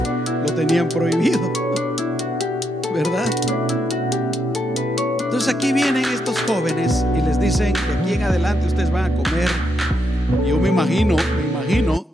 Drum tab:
HH |x---x---x---x---x---x---x---x---|x---x---x---x---x---x---x---xxxx|x---x---x---x---x---x---x---x---|x---x---x---x---x---x---x---x---|
CP |--------------------------------|--------------------------------|--------------------------------|------------x---x-----x---------|

HH |--------------------------------|--------------------------------|--------------------------------|
CP |----------------x---------------|------------x---x-----x---------|----------------x---------------|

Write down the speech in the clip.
lo tenían prohibido, ¿verdad? Entonces aquí vienen estos jóvenes y les dicen, de aquí en adelante ustedes van a comer, y yo me imagino, me imagino